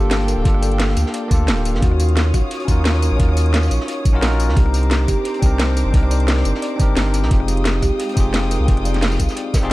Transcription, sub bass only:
0.00 0.36 G1 medium
0.37 0.44 D1 loud
0.45 0.95 G1 loud
0.97 1.05 D2 loud
1.31 1.50 D2 medium
1.48 1.76 D1 loud
1.74 1.82 G1 medium
1.82 2.33 D#2 loud
2.34 2.42 A#1 loud
2.68 3.10 D#2 medium
3.11 3.19 A#1 loud
3.20 3.70 D#2 loud
3.71 3.79 A#1 loud
4.05 4.21 A#1 medium
4.22 4.50 A#1 loud
4.49 4.56 D#2 medium
4.57 5.07 C2 loud
5.08 5.16 G1 loud
5.42 5.84 C2 medium
5.86 5.93 G1 loud
5.94 6.44 C2 loud
6.45 6.53 G1 loud
6.80 6.95 G1 medium
6.97 7.25 G1 loud
7.23 7.30 C2 medium
7.31 7.81 F1 loud
7.82 7.91 C2 loud
8.17 8.59 F1 medium
8.60 8.67 C2 loud
8.68 9.18 F1 loud
9.20 9.28 C2 loud
9.63 9.72 F1 medium

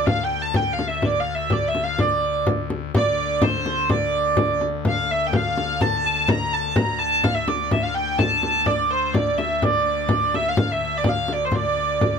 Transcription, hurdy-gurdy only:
0.06 0.24 F5 loud
0.24 0.42 G5 medium
0.42 0.56 A5 medium
0.56 0.73 G5 medium
0.73 0.88 F5 medium
0.88 1.05 E5 medium
1.05 1.20 D5 medium
1.20 1.35 F5 medium
1.35 1.52 E5 medium
1.52 1.68 D5 medium
1.68 1.84 E5 medium
1.84 2.00 F5 medium
2.00 2.44 D5 medium
2.96 3.43 D5 loud
3.43 3.90 C5 medium
3.90 4.61 D5 medium
4.88 5.11 F5 medium
5.11 5.27 E5 medium
5.27 5.35 G5 medium
5.35 5.82 F5 medium
5.81 6.06 A5 loud
6.06 6.29 A5 loud
6.29 6.53 A#5 loud
6.53 6.76 A5 medium
6.76 7.00 A#5 loud
6.98 7.24 A5 loud
7.24 7.35 F5 loud
7.35 7.48 E5 medium
7.48 7.72 D5 medium
7.72 7.83 E5 medium
7.83 7.94 F5 medium
7.94 8.18 G5 medium
8.18 8.67 A5 loud
8.66 8.91 D5 medium
8.91 9.15 C5 medium
9.14 9.38 D5 medium
9.37 9.63 E5 medium
9.63 10.35 D5 medium
10.35 10.48 E5 medium
10.48 10.72 F5 medium
10.72 10.97 E5 medium
10.97 11.09 D5 medium
11.09 11.33 F5 medium
11.33 11.45 D5 medium
11.45 11.55 C5 medium
11.55 12.19 D5 medium

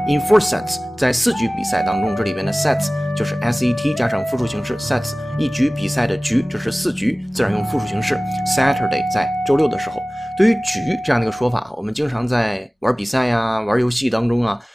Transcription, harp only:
0.00 2.07 E2 medium
0.18 2.07 B2 soft
0.54 2.07 E3 soft
1.27 2.07 G3 soft
2.03 4.42 G2 medium
2.40 4.42 D3 soft
2.77 4.42 G3 soft
3.55 6.65 B3 soft
4.37 7.34 D2 soft
4.82 5.33 A2 soft
5.29 7.55 D3 soft
6.32 7.46 F#3 soft
7.35 11.36 D2 soft
7.41 11.41 A2 soft
7.48 11.48 F#3 soft
7.54 11.54 D4 soft
7.60 11.60 A4 soft
7.66 11.66 D5 soft

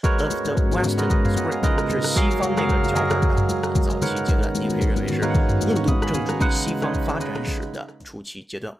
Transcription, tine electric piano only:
0.03 0.78 G#3 loud
0.03 0.79 F#4 loud
0.03 0.79 A#4 loud
0.03 0.79 B4 loud
0.03 0.79 C#5 loud
0.98 1.61 G#3 medium
0.98 1.63 F#4 medium
0.98 1.10 A#4 medium
0.98 1.10 B4 medium
0.98 1.09 D#5 medium
1.10 1.24 B4 medium
1.10 1.24 D#5 medium
1.25 1.36 C#5 medium
1.25 1.36 F5 medium
1.37 1.51 D#5 medium
1.37 1.51 F#5 medium
1.52 1.77 F5 medium
1.52 1.77 G#5 medium
1.62 2.06 C#3 medium
1.62 2.06 G#3 medium
1.62 1.70 D#4 medium
1.62 2.07 A#4 medium
1.62 2.07 B4 medium
1.62 2.07 D#5 medium
1.69 2.10 F4 medium
2.16 2.48 F#3 loud
2.16 2.49 F#4 loud
2.16 2.49 G#4 loud
2.16 2.49 A#4 loud
2.16 2.49 F5 loud
2.57 2.88 F#3 medium
2.57 2.89 F#4 medium
2.57 2.89 G#4 medium
2.57 2.89 A#4 medium
2.57 2.89 F5 medium
2.95 3.81 F#3 medium
2.95 3.81 F#4 medium
2.95 3.81 G#4 medium
2.95 3.82 A#4 medium
2.95 3.82 D#5 medium
4.01 4.87 G#3 medium
4.01 4.87 D#4 medium
4.01 4.88 A#4 medium
4.01 4.88 B4 medium
4.01 4.88 C#5 medium
4.01 4.88 F#5 loud
5.22 6.07 G#3 medium
5.22 6.07 D#4 medium
5.22 6.07 A#4 medium
5.22 6.08 B4 medium
5.22 6.08 C#5 medium
5.22 5.29 F5 medium
5.30 5.65 F#5 medium
5.76 5.88 A#5 medium
5.76 5.88 C#6 medium
5.88 6.01 B5 medium
5.88 6.02 D#6 medium
6.03 6.13 G#5 medium
6.03 6.14 B5 medium
6.15 6.29 F5 medium
6.15 6.28 G#5 medium
6.29 6.41 F#5 medium
6.29 6.54 A#5 medium
6.40 6.73 C#3 loud
6.40 6.73 G#3 loud
6.40 6.73 D#4 loud
6.40 6.74 B4 loud
6.40 6.74 F#5 loud
6.81 7.13 C#3 medium
6.81 7.13 G#3 medium
6.81 7.14 D#4 medium
6.81 7.14 B4 medium
6.81 7.14 C#5 medium
7.20 8.06 C#3 medium
7.20 8.06 G#3 medium
7.20 8.06 D#4 medium
7.20 8.06 B4 medium
7.20 8.07 D#5 medium
8.26 8.47 C#3 medium
8.26 8.47 G#3 medium
8.26 8.47 D#4 medium
8.26 8.47 B4 medium
8.26 8.47 F#5 medium

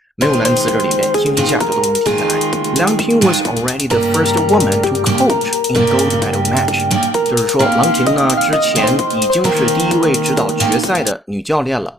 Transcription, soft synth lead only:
0.22 0.44 C5 loud
0.45 1.16 C5 loud
1.14 1.62 G#4 medium
1.60 2.08 A#4 medium
2.07 2.76 G#4 medium
3.91 4.13 A#4 loud
4.14 4.85 A#4 loud
4.84 5.31 G4 loud
5.30 5.75 A#4 medium
5.76 6.41 A#4 medium
7.14 7.57 A#4 medium
7.61 8.03 F5 loud
8.07 8.39 D#5 loud
8.37 8.52 F5 loud
8.53 8.85 D#5 loud
8.84 9.29 C5 medium
9.30 9.37 C5 medium
9.45 10.80 A#4 medium

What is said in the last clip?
没有难词，这里面听一下就都能听下来。郎平 was already the first woman to coach in a gold medal match，就是说，郎平呢之前已经是第一位指导决赛的女教练了。